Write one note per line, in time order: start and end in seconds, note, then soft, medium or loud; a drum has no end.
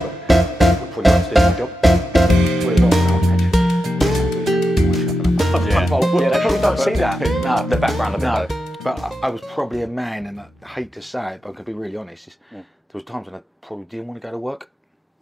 0.29 0.41 F2 medium
0.29 0.38 C4 medium
0.29 0.39 E4 medium
0.29 0.39 F4 medium
0.29 0.39 C5 medium
0.29 0.39 E5 medium
0.29 0.39 F5 medium
0.29 kick medium
0.29 snare medium
0.60 0.71 F2 medium
0.60 0.70 C4 medium
0.60 0.70 E4 medium
0.60 0.70 F4 medium
0.60 0.70 C5 medium
0.60 0.70 E5 medium
0.60 0.70 F5 medium
0.60 kick medium
0.60 snare medium
1.05 1.18 F2 medium
1.05 1.17 C4 medium
1.05 1.17 E4 medium
1.05 1.17 F4 medium
1.05 1.16 C5 medium
1.05 1.16 E5 medium
1.05 1.16 F5 medium
1.05 kick medium
1.05 snare medium
1.36 1.49 F2 medium
1.36 1.48 C4 medium
1.36 1.48 E4 medium
1.36 1.48 F4 medium
1.36 1.47 C5 medium
1.36 1.47 E5 medium
1.36 1.47 F5 medium
1.36 kick medium
1.36 snare medium
1.83 1.95 F2 medium
1.83 1.94 C4 medium
1.83 1.93 E4 medium
1.83 1.93 F4 medium
1.83 1.93 C5 medium
1.83 1.93 E5 medium
1.83 1.93 F5 medium
1.83 kick medium
1.83 snare medium
2.14 2.26 F2 medium
2.14 2.24 C4 medium
2.14 2.24 E4 medium
2.14 2.24 F4 medium
2.14 2.25 C5 medium
2.14 2.24 E5 medium
2.14 2.25 F5 medium
2.14 kick medium
2.14 snare medium
2.29 2.43 F2 medium
2.29 3.43 C3 medium
2.29 3.43 F3 medium
2.29 3.43 A#3 medium
2.29 3.43 D#4 medium
2.29 3.43 G4 medium
2.29 2.88 C5 medium
2.29 kick medium
2.29 crash medium
2.46 ride medium
2.60 muted fretless electric bass stroke soft
2.60 hi-hat pedal medium
2.77 2.89 F3 medium
2.77 kick medium
2.77 ride medium
2.91 3.16 F2 medium
2.91 3.52 A#4 medium
2.91 snare loud
2.91 hi-hat pedal medium
2.91 ride medium
3.08 ride medium
3.22 3.47 F2 medium
3.22 hi-hat pedal medium
3.39 ride medium
3.53 3.78 F3 medium
3.53 4.01 A#4 medium
3.53 kick medium
3.53 hi-hat pedal medium
3.53 ride medium
3.70 ride soft
3.84 4.41 C3 medium
3.84 4.42 F3 medium
3.84 4.42 A#3 medium
3.84 4.41 D#4 medium
3.84 4.42 G4 medium
3.84 hi-hat pedal medium
4.00 4.26 C2 medium
4.00 4.47 A4 medium
4.00 kick medium
4.00 snare loud
4.00 ride medium
4.15 hi-hat pedal medium
4.15 ride medium
4.32 ride soft
4.46 4.74 C3 medium
4.46 4.74 F3 medium
4.46 4.75 A#3 medium
4.46 4.75 D#4 soft
4.46 5.40 G4 medium
4.46 4.75 A4 medium
4.46 hi-hat pedal medium
4.62 ride medium
4.77 4.90 F2 medium
4.77 5.91 C3 medium
4.77 5.91 F3 medium
4.77 5.91 A#3 medium
4.77 5.91 D#4 medium
4.77 5.91 F4 medium
4.77 kick medium
4.77 hi-hat pedal medium
4.77 ride medium
4.93 snare soft
4.93 ride medium
5.08 muted fretless electric bass stroke soft
5.08 hi-hat pedal medium
5.24 5.36 F3 medium
5.24 kick medium
5.24 ride soft
5.39 5.64 F2 medium
5.39 6.03 A#4 medium
5.39 snare medium
5.39 hi-hat pedal medium
5.39 ride medium
5.56 ride medium
5.70 5.95 F2 medium
5.70 kick medium
5.70 snare soft
5.70 hi-hat pedal medium
5.87 ride medium
6.02 6.26 F3 medium
6.02 6.33 C5 medium
6.02 hi-hat pedal medium
6.02 ride medium
6.18 ride medium
6.32 6.89 C3 medium
6.32 6.89 F3 medium
6.32 6.89 A#3 medium
6.32 6.89 D#4 medium
6.32 6.89 G4 medium
6.32 6.91 D#5 medium
6.32 hi-hat pedal medium
6.49 6.74 C2 medium
6.49 kick medium
6.49 snare loud
6.49 ride medium
6.63 hi-hat pedal medium
6.63 ride medium
6.81 ride medium
6.93 7.22 C3 medium
6.93 7.22 F3 medium
6.93 7.22 A#3 medium
6.93 7.22 D#4 medium
6.93 7.22 F4 medium
6.93 kick medium
6.93 hi-hat pedal medium
7.12 ride medium
7.25 7.39 D#2 medium
7.25 8.38 C3 medium
7.25 8.38 F3 medium
7.25 8.39 A#3 medium
7.25 8.39 D#4 medium
7.25 8.39 G#4 medium
7.25 7.88 C5 medium
7.25 kick medium
7.25 hi-hat pedal medium
7.25 ride medium
7.43 ride medium
7.56 muted fretless electric bass stroke soft
7.56 hi-hat pedal medium
7.73 7.84 D#3 medium
7.73 kick medium
7.73 ride medium
7.87 8.12 D#2 medium
7.87 8.49 A#4 medium
7.87 snare loud
7.87 hi-hat pedal medium
7.87 ride medium
8.04 ride medium
8.17 8.43 D#2 medium
8.17 hi-hat pedal medium
8.36 ride medium
8.49 8.74 D#3 medium
8.49 9.11 A#4 medium
8.49 kick medium
8.49 hi-hat pedal medium
8.49 ride medium
8.66 ride soft
8.80 9.36 C3 medium
8.80 9.36 F3 medium
8.80 9.37 A#3 medium
8.80 9.37 D#4 medium
8.80 9.37 A#4 medium
8.80 hi-hat pedal medium
8.96 9.21 A#1 medium
8.96 kick medium
8.96 snare medium
8.96 ride medium
9.11 9.42 C5 medium
9.11 hi-hat pedal medium
9.11 ride medium
9.28 ride medium
9.42 9.70 C3 medium
9.42 9.70 F3 medium
9.42 9.70 A#3 soft
9.42 9.70 D#4 soft
9.42 9.70 G#4 medium
9.42 11.55 C#5 medium
9.42 hi-hat pedal medium
9.59 ride medium
9.73 9.86 D#2 medium
9.73 10.87 C3 medium
9.73 10.87 F3 medium
9.73 10.87 A#3 medium
9.73 10.87 D#4 medium
9.73 10.87 A#4 medium
9.73 kick medium
9.73 snare soft
9.73 hi-hat pedal medium
10.04 muted fretless electric bass stroke soft
10.04 snare soft
10.04 hi-hat pedal medium
10.20 10.32 D#3 medium
10.20 kick soft
10.34 10.60 D#2 medium
10.34 hi-hat pedal medium
10.34 mid tom medium
10.65 10.91 D#2 medium
10.65 hi-hat pedal medium
10.65 mid tom medium
10.83 kick medium
10.96 11.21 D#3 medium
10.96 hi-hat pedal medium
10.96 mid tom medium
11.28 11.85 C3 medium
11.28 11.85 F3 medium
11.28 11.85 A#3 medium
11.28 11.85 D#4 medium
11.28 11.85 G#4 medium
11.28 snare medium
11.28 hi-hat pedal medium
11.43 11.55 A#1 medium
11.43 snare medium
11.58 11.86 C#2 medium
11.58 snare medium
11.58 hi-hat pedal medium
11.89 12.18 D#2 medium
11.89 12.18 C3 medium
11.89 12.18 F3 medium
11.89 12.18 A#3 medium
11.89 12.18 D#4 medium
11.89 12.18 G#4 medium
11.89 snare medium
11.89 hi-hat pedal medium
12.06 floor tom medium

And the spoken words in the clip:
But would probably like to do my job. There's probably a lot of go actually. Yeah, sounds really good, but well, actually, I don't know I, I don't Yeah. I. Yeah, they probably don't But- see that. no, The background of it, no. though. But I, I was probably a man, and I hate to say it, but I'm gonna be really honest. Is there was times when I probably didn't want to go to work